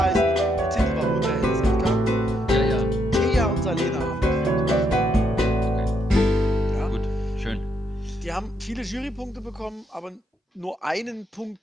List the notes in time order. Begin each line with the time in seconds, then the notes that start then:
Already playing: E2 C3 E3 G3 C4 G4 A4 B4 C5 E5 F#5
0.14 E2 C4 G4 B4 E5, closed hi-hat
0.36 D5, cross-stick, closed hi-hat
0.57 C#5, kick, closed hi-hat
0.78 D2 D3 C4 F#4 B4, kick, closed hi-hat
0.82 C5
1.01 C3 E3 F#3 B4, closed hi-hat
1.22 A4, cross-stick, closed hi-hat
1.42 A1 C4 F#4 G4 B4, kick, closed hi-hat
1.63 A1 A2 F#4, kick, closed hi-hat
1.85 A1 A4, cross-stick, closed hi-hat
2.06 C4 F#4 B4, closed hi-hat
2.27 kick, closed hi-hat
2.48 A1 C3 G3 A3 C4 G4 B4, kick, cross-stick, closed hi-hat
2.70 closed hi-hat
2.91 closed hi-hat
3.12 E2 C4 G4 B4, kick, cross-stick, closed hi-hat
3.34 E2 C3 E3 G3 B3, kick, closed hi-hat
3.56 E2, closed hi-hat
3.77 C4 G4 B4, cross-stick, closed hi-hat
4.00 B4, kick, closed hi-hat
4.22 D2 D3 C4 F#4 B4 C5, kick, closed hi-hat
4.44 C3 E3 F#3 C#5, closed hi-hat
4.67 C4 F#4 B4 D5, cross-stick, closed hi-hat
4.91 A1 C4 F#4 B4 F#5, kick, closed hi-hat
5.14 A1 A2, kick, closed hi-hat
5.37 A1 C4 F#4 B4, cross-stick, closed hi-hat
5.62 closed hi-hat
5.86 kick, closed hi-hat
6.10 G1 G3 B3, kick, crash
6.15 E4 A4